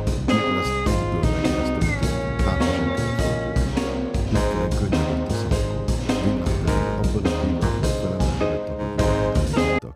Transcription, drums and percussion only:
0.07 kick medium
0.07 closed hi-hat medium
0.28 snare loud
0.28 closed hi-hat medium
0.65 closed hi-hat medium
0.86 kick medium
0.86 closed hi-hat medium
1.23 kick medium
1.23 snare soft
1.23 closed hi-hat medium
1.35 snare soft
1.45 snare loud
1.45 closed hi-hat loud
1.81 kick medium
1.81 closed hi-hat medium
2.03 kick loud
2.03 closed hi-hat medium
2.39 kick medium
2.39 closed hi-hat medium
2.61 snare loud
2.61 closed hi-hat medium
2.97 closed hi-hat medium
3.19 kick medium
3.19 closed hi-hat medium
3.56 kick medium
3.56 closed hi-hat medium
3.67 snare soft
3.77 snare loud
3.77 closed hi-hat medium
4.14 kick medium
4.14 closed hi-hat medium
4.26 snare soft
4.35 kick loud
4.35 closed hi-hat medium
4.71 kick medium
4.71 closed hi-hat medium
4.93 snare loud
4.93 closed hi-hat medium
5.29 closed hi-hat medium
5.51 kick medium
5.51 closed hi-hat medium
5.88 kick medium
5.88 closed hi-hat medium
5.99 snare soft
6.09 snare loud
6.09 closed hi-hat loud
6.46 kick medium
6.46 closed hi-hat medium
6.67 kick loud
6.67 closed hi-hat medium
7.04 kick medium
7.04 closed hi-hat medium
7.25 snare loud
7.25 closed hi-hat medium
7.61 kick medium
7.61 closed hi-hat medium
7.83 kick medium
7.83 closed hi-hat medium
8.20 kick medium
8.20 snare soft
8.20 closed hi-hat medium
8.31 snare soft
8.99 kick loud
8.99 closed hi-hat medium
9.35 kick loud
9.35 closed hi-hat medium
9.47 closed hi-hat medium
9.57 snare loud
9.57 closed hi-hat medium

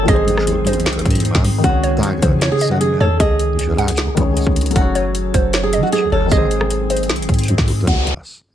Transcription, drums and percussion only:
0.08 kick loud
0.08 closed hi-hat medium
0.28 closed hi-hat medium
0.37 cross-stick medium
0.47 closed hi-hat medium
0.67 closed hi-hat medium
0.73 closed hi-hat medium
0.80 closed hi-hat medium
0.86 snare loud
0.86 closed hi-hat soft
0.93 closed hi-hat medium
0.99 closed hi-hat medium
1.05 kick medium
1.05 closed hi-hat soft
1.10 closed hi-hat medium
1.15 closed hi-hat medium
1.20 closed hi-hat medium
1.25 closed hi-hat medium
1.35 kick loud
1.35 snare loud
1.44 open hi-hat medium
1.64 kick loud
1.64 closed hi-hat medium
1.83 closed hi-hat medium
2.03 closed hi-hat medium
2.22 kick medium
2.22 closed hi-hat medium
2.41 snare loud
2.41 closed hi-hat medium
2.61 closed hi-hat medium
2.81 closed hi-hat medium
3.20 kick loud
3.20 closed hi-hat medium
3.39 closed hi-hat medium
3.59 closed hi-hat medium
3.78 closed hi-hat medium
3.88 closed hi-hat medium
3.97 snare loud
3.97 closed hi-hat medium
4.17 kick medium
4.17 closed hi-hat medium
4.37 closed hi-hat medium
4.47 kick loud
4.56 closed hi-hat medium
4.56 open hi-hat medium
4.61 closed hi-hat medium
4.66 closed hi-hat medium
4.71 closed hi-hat medium
4.76 kick loud
4.76 closed hi-hat medium
4.95 closed hi-hat medium
5.15 closed hi-hat medium
5.34 kick medium
5.34 closed hi-hat medium
5.53 snare loud
5.53 closed hi-hat medium
5.73 closed hi-hat medium
5.92 closed hi-hat medium
6.32 kick loud
6.32 closed hi-hat medium
6.51 closed hi-hat medium
6.61 cross-stick medium
6.70 closed hi-hat medium
6.90 closed hi-hat medium
6.96 closed hi-hat medium
7.03 closed hi-hat medium
7.09 snare loud
7.09 closed hi-hat soft
7.16 closed hi-hat medium
7.22 closed hi-hat medium
7.29 kick medium
7.29 closed hi-hat soft
7.34 closed hi-hat medium
7.39 closed hi-hat medium
7.43 closed hi-hat medium
7.48 closed hi-hat medium
7.58 kick loud
7.58 snare loud
7.68 open hi-hat medium
7.87 kick loud
7.87 closed hi-hat medium
8.07 closed hi-hat medium

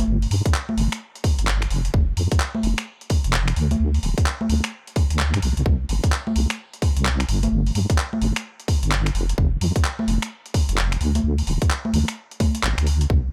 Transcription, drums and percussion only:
0.22 open hi-hat medium
0.31 open hi-hat loud
0.46 kick loud
0.46 closed hi-hat medium
0.54 clap loud
0.69 high conga medium
0.78 open hi-hat loud
0.92 finger snap medium
0.92 closed hi-hat medium
1.15 closed hi-hat soft
1.24 kick loud
1.24 open hi-hat loud
1.39 closed hi-hat medium
1.47 clap loud
1.62 finger snap medium
1.62 closed hi-hat soft
1.71 open hi-hat loud
1.85 closed hi-hat medium
1.94 kick loud
2.17 open hi-hat loud
2.32 kick loud
2.32 closed hi-hat medium
2.40 clap loud
2.55 high conga medium
2.63 open hi-hat loud
2.78 finger snap medium
2.78 closed hi-hat medium
3.01 closed hi-hat soft
3.10 kick loud
3.10 open hi-hat loud
3.24 closed hi-hat medium
3.33 clap loud
3.48 finger snap medium
3.48 closed hi-hat soft
3.56 open hi-hat loud
3.71 closed hi-hat medium
3.71 high conga medium
3.94 open hi-hat medium
4.03 open hi-hat loud
4.18 kick loud
4.18 closed hi-hat medium
4.26 clap loud
4.41 high conga medium
4.50 open hi-hat loud
4.64 finger snap medium
4.64 closed hi-hat medium
4.87 closed hi-hat soft
4.96 kick loud
4.96 open hi-hat medium
5.10 closed hi-hat medium
5.19 clap loud
5.34 finger snap medium
5.34 closed hi-hat medium
5.42 open hi-hat loud
5.57 closed hi-hat medium
5.66 kick loud
5.89 open hi-hat loud
6.04 kick loud
6.04 closed hi-hat medium
6.12 clap loud
6.27 high conga medium
6.36 open hi-hat loud
6.50 finger snap medium
6.50 closed hi-hat medium
6.74 closed hi-hat soft
6.82 kick loud
6.82 open hi-hat loud
6.97 closed hi-hat medium
7.05 clap loud
7.20 finger snap medium
7.20 closed hi-hat medium
7.29 open hi-hat loud
7.43 closed hi-hat medium
7.43 high conga medium
7.66 open hi-hat medium
7.75 open hi-hat loud
7.90 kick loud
7.90 closed hi-hat medium
7.98 clap loud
8.13 high conga medium
8.22 open hi-hat loud
8.36 finger snap medium
8.36 closed hi-hat medium
8.60 closed hi-hat soft
8.68 kick loud
8.68 open hi-hat loud
8.83 closed hi-hat medium
8.92 clap loud
9.06 finger snap medium
9.06 closed hi-hat medium
9.15 open hi-hat loud
9.29 closed hi-hat medium
9.38 kick loud
9.61 open hi-hat loud
9.76 kick loud
9.76 closed hi-hat medium
9.85 clap loud
9.99 high conga medium
10.08 open hi-hat loud
10.22 finger snap medium
10.22 closed hi-hat medium
10.46 closed hi-hat soft
10.54 kick loud
10.54 open hi-hat loud
10.69 closed hi-hat medium
10.78 clap loud
10.92 finger snap medium
10.92 closed hi-hat medium
11.01 open hi-hat loud
11.15 closed hi-hat medium
11.15 high conga medium
11.38 open hi-hat medium
11.47 open hi-hat loud
11.62 kick loud
11.62 closed hi-hat medium
11.71 clap loud
11.85 high conga medium
11.94 open hi-hat loud
12.08 finger snap medium
12.08 closed hi-hat medium
12.31 closed hi-hat soft
12.40 kick loud
12.40 open hi-hat loud
12.40 high conga medium
12.55 closed hi-hat medium
12.63 clap loud
12.78 finger snap medium
12.78 closed hi-hat medium
12.87 open hi-hat loud
13.01 closed hi-hat medium
13.10 kick loud

